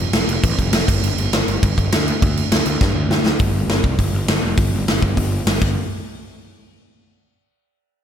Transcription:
0.13 F1, snare, crash
0.28 F1, crash
0.43 A1, kick, crash
0.59 F1, kick, crash
0.72 F1, snare, crash
0.88 G1, kick, crash
1.03 G1, crash
1.18 G1, crash
1.32 G1, snare, crash
1.48 G1, crash
1.63 G1, kick, crash
1.78 G1, kick, crash
1.92 D2, snare, crash
2.08 crash
2.22 D2, kick, crash
2.37 crash
2.52 D2, snare, crash
2.66 D2, crash
2.81 G2, kick, snare
2.95 D2
3.09 D2, snare
3.24 D2, snare
3.39 G1, kick, open hi-hat
3.53 G1
3.68 G1, snare, open hi-hat
3.84 C2, kick
3.99 G1, kick, open hi-hat
4.13 G1
4.28 G1, snare, open hi-hat
4.43 F1
4.57 G1, kick, open hi-hat
4.73 G1
4.87 G1, snare, open hi-hat
5.02 G1, kick
5.17 G1, kick, open hi-hat
5.47 G1, snare, open hi-hat
5.61 G1, kick, crash

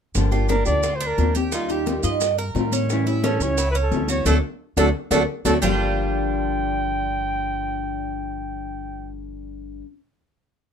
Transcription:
0.14 G1 D3 F3 A#3 D4 G4, high bongo, high conga, maracas
0.31 F3 A#3 D4 F4 G4, high conga, maracas
0.48 F3 A#3 D4 G4 A#4, high bongo, high conga, maracas
0.65 D2 F3 A#3 D4 G4 D5, high bongo, high conga, maracas
0.83 F4, muted nylon-string guitar stroke, high bongo, high conga, maracas
0.96 C5
1.00 D4, high bongo, high conga, maracas
1.07 A#4
1.17 D#2 F3 A#3 D4 G4, high bongo, low bongo, high conga, maracas
1.35 G4, high bongo, high conga, maracas
1.51 D#3 G3 D#4 F4, high bongo, high conga, maracas
1.68 G3 D#4 F4 G4, high conga, maracas
1.86 D#3 G3 D#4 F4, high bongo, high conga, maracas
2.03 G2 G3 D#4 F4 D#5, high bongo, high conga, maracas
2.21 muted nylon-string guitar stroke, high bongo, high conga, maracas
2.38 A#4, high bongo, high conga, maracas
2.55 A2 D#3 G3 D#4 F4, high bongo, low bongo, high conga, maracas
2.72 C#4, high bongo, high conga, maracas
2.89 E3 G3 C#4 E4, high bongo, high conga, maracas
3.07 G3 C#4 E4, high conga, maracas
3.24 E3 G3 C#4 E4 A4, high bongo, high conga, maracas
3.40 C#2 G3 C#4 E4 C#5, high bongo, high conga, maracas
3.58 E4, muted nylon-string guitar stroke, high bongo, high conga, maracas
3.71 C#4 B4, high bongo, high conga, maracas
3.83 A4
3.91 D2 E3 G3 C#4 E4, high bongo, low bongo, high conga, maracas
4.08 F#4 C#5, high bongo, high conga, maracas
4.25 D2 F#3 A3 D4 F#4 A4, high bongo, high conga, maracas
4.77 D2 F#3 A3 D4 F#4 A4, high bongo, high conga, maracas
5.11 D2 F#3 A3 D4 F#4 A4, high bongo, high conga, maracas
5.45 D2 F#3 A3 D4 F#4 A4, high bongo, high conga, maracas
5.61 G1 G2 D3 F3 G3 A#3 D4 F4 G4 G5, low bongo, low conga, maracas

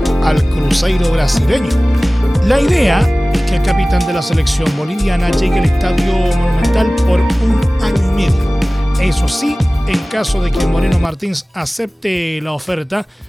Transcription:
Already playing: F5
0.00 F3 C4
0.04 F1 D#4 G4 C5 A5 D#6, closed hi-hat
0.09 A4
0.37 F1, kick, closed hi-hat, shaker
0.71 finger snap, snare, closed hi-hat
1.04 shaker
1.33 A#2 A#3 F5 D6, closed hi-hat
1.37 A#1 C4 D4, kick
1.41 A4
1.57 C2
1.70 C2, closed hi-hat, shaker
2.03 A#1, finger snap, snare, closed hi-hat
2.23 C4 A4
2.35 F#1 C5, kick, shaker
2.55 D4 A#4
2.65 G1 G3 A#3 D4 F5 G5 D6, kick
2.69 F4 A4, closed hi-hat
2.73 A#4
2.89 G4
3.01 F4, kick, shaker
3.34 F4, finger snap, snare, closed hi-hat
3.67 G4, shaker
3.88 A#1
4.01 closed hi-hat
4.33 G1, kick, closed hi-hat, shaker
4.66 finger snap, snare, closed hi-hat
4.99 E1, shaker
5.27 F3 C4
5.32 F1 D#4 G4 C5 A5 D#6, closed hi-hat
5.36 A4
5.52 G4
5.65 F1 F4, kick, shaker
5.98 F4, finger snap, snare, closed hi-hat
6.31 A4, shaker
6.60 A#2 A#3 A#4
6.64 A#1 C4 D4 A#5 D6, closed hi-hat
6.68 A#4
6.84 C2
6.97 C2, closed hi-hat, shaker
7.17 A#4
7.30 A#1, finger snap, snare, closed hi-hat
7.50 C4 A4
7.62 F#1 C5, kick, shaker
7.82 D4 A#4
7.92 G1 G3 A#3 D4 F5 G5, kick
7.96 F4 A4, closed hi-hat
8.00 A#4
8.28 kick, shaker
8.62 finger snap, snare, closed hi-hat
8.95 shaker
9.15 A#1
9.28 closed hi-hat
9.60 G1, kick, closed hi-hat, shaker
9.94 finger snap, snare, closed hi-hat
10.26 E1, shaker
10.55 F3 C4
10.59 F1 D#4 G4 C5 A5 D#6, closed hi-hat
10.63 A4
10.92 F1, kick, closed hi-hat, shaker

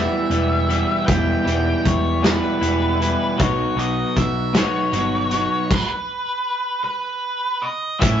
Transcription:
Already playing: E2 B2 E3 G3 B3 E4 E5
0.30 E1 E2 B2 E3 G3 B3 E4, closed hi-hat
0.67 E2 B2 E3 G3 B3 E4, closed hi-hat
1.06 E1 E2 B2 E3 G3 B3 E4 G5, kick, closed hi-hat
1.43 E1 E2 B2 E3 G3 B3 E4
1.47 closed hi-hat
1.85 E1 C#5, kick, closed hi-hat
2.21 E2 B2 E3 G3 B3 E4 B4, snare, closed hi-hat
2.59 E1 E2 B2 E3 G3 B3 E4, closed hi-hat
2.99 E2 B2 E3 G3 B3 E4, closed hi-hat
3.37 B1 B2 F#3 B3 D#4 F#4 C#5, kick, closed hi-hat
3.76 B1 B2 F#3 B3 D#4 F#4 D#5, closed hi-hat
4.16 B1 E5, kick, closed hi-hat
4.53 B2 F#3 B3 D#4 F#4 C#5, snare, closed hi-hat
4.91 G1 B2 F#3 B3 D#4 F#4, closed hi-hat
5.29 B2 F#3 B3 D#4 F#4, closed hi-hat
5.71 B4, kick, crash
6.84 B4
7.62 D#5
7.99 A1 A2 E3 B3 C#4 E4 E5, kick, closed hi-hat

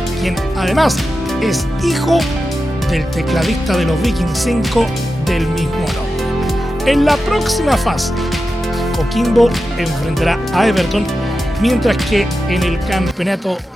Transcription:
Already playing: F1 C3 F3 A3 F4 A4
0.07 open hi-hat
0.37 C2 C3 E3 G3 C4 D4 E4 G4 D5, kick, closed hi-hat
0.68 closed hi-hat
0.83 C4 E4 C5
0.98 E4, kick, snare, clap, closed hi-hat
1.29 C4 E4 D5, closed hi-hat
1.60 kick, closed hi-hat
1.90 C4 D4 E4 E5, closed hi-hat
2.21 kick, snare, clap, closed hi-hat
2.36 C4 E4 G5
2.51 open hi-hat
2.82 C4 E4 D5, kick, closed hi-hat
3.13 closed hi-hat
3.28 C4 E4 C5, snare
3.43 kick, snare, clap, closed hi-hat
3.74 C4 E4 D5, closed hi-hat
4.05 kick, closed hi-hat
4.35 C4 E4 E5, closed hi-hat
4.66 kick, snare, clap, closed hi-hat
4.81 C4 E4 G5
4.96 open hi-hat
5.27 F1 F3 A3 F4 A4 C5, kick, closed hi-hat
5.58 closed hi-hat
5.73 A3 F4 A4
5.88 G4, kick, snare, clap, closed hi-hat
6.19 A3 F4 C5, closed hi-hat
6.49 kick, closed hi-hat
6.80 A3 F4 A4 D5, closed hi-hat
7.11 kick, snare, clap, closed hi-hat
7.26 A3 F4 F5
7.41 open hi-hat
7.72 A3 F4 C5, kick, closed hi-hat
8.02 closed hi-hat
8.18 A3 F4 A4, snare
8.33 kick, snare, clap, closed hi-hat
8.64 A3 F4 C5, closed hi-hat
8.94 kick, closed hi-hat
9.25 A3 F4 D5, closed hi-hat
9.55 kick, snare, clap, closed hi-hat
9.71 A3 F4 F5
9.86 open hi-hat
10.17 C2 E3 G3 C4 D4 E4 G4 D5, kick, closed hi-hat
10.47 closed hi-hat
10.63 C4 E4 C5
10.78 E4, kick, snare, clap, closed hi-hat
11.09 C4 E4 D5, closed hi-hat
11.39 kick, closed hi-hat
11.70 C4 D4 E4 E5, closed hi-hat
12.00 kick, snare, clap, closed hi-hat
12.16 C4 E4 G5
12.31 open hi-hat
12.62 C4 E4 D5, kick, closed hi-hat
12.92 closed hi-hat
13.08 C4 E4 C5, snare

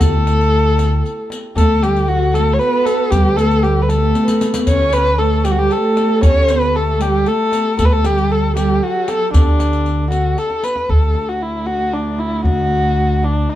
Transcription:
Already playing: E4 G4 B4
0.00 D2 A3 A4, riq, tombak dum
0.27 riq, tombak tek
0.41 riq
0.78 riq, tombak tek
1.06 riq
1.30 riq, tombak tek
1.56 D2 A3 A4, riq, tombak dum
1.82 G3 G4, riq, tombak tek
1.96 riq
2.08 F#3 F#4
2.34 A3 A4, riq, tombak tek
2.53 C#5
2.59 B3 B4, riq
2.67 B4
2.75 B4
2.81 B4
2.86 A4 B4, riq, tombak tek
2.96 B4
3.10 D2 G3 G4, riq, tombak dum
3.37 A3 A4, riq, tombak tek
3.51 riq
3.63 G3 G4, riq, tombak ka
3.82 B4
3.89 A3 A4, riq, tombak tek
4.15 riq, tombak tek
4.23 B4
4.28 riq, tombak ka
4.41 riq, tombak tek
4.54 riq, tombak ka
4.67 D2 C#4 C#5, riq, tombak dum
4.76 C#5
4.84 C#5
4.90 B4 C#5, riq, tombak tek
4.98 C#5
5.04 C#5, riq
5.18 A3 A4
5.45 G3 G4, riq, tombak tek
5.51 F#4
5.57 G3 G4
5.70 A3 A4, riq
5.77 A4
5.84 A4
5.93 A4
5.97 riq, tombak tek
6.02 A4
6.09 A4
6.16 D5
6.23 D2 C#4 C#5, riq, tombak dum
6.48 B3 B4, riq, tombak tek
6.61 riq
6.75 A3 A4
7.01 G3 G4, riq, tombak tek
7.26 A3 A4, riq
7.52 riq, tombak tek
7.78 D2 A3 A4, riq, tombak dum
7.85 B4
7.90 A3 A4
8.04 G3 G4, riq, tombak tek
8.18 riq
8.30 A4
8.55 G3 G4, riq, tombak tek
8.64 G4
8.71 G4
8.78 G4
8.83 F#3 F#4 G4
8.95 G4
9.08 A4, riq, tombak tek
9.34 D2 D3 D4, riq, tombak dum
9.60 riq, tombak tek
9.73 riq
9.86 riq
10.11 F#4, riq, tombak tek
10.37 A4, riq, tombak tek
10.50 tombak ka
10.63 B4, riq, tombak tek
10.76 tombak ka
10.88 D2 A4, tombak dum
11.15 tombak tek
11.29 F#4
11.41 E4, tombak ka
11.66 F#4, tombak tek
11.93 D4
12.19 E4, tombak tek
12.44 D2 F#4, tombak dum
12.71 tombak tek
13.23 D4, tombak tek
13.50 F#4

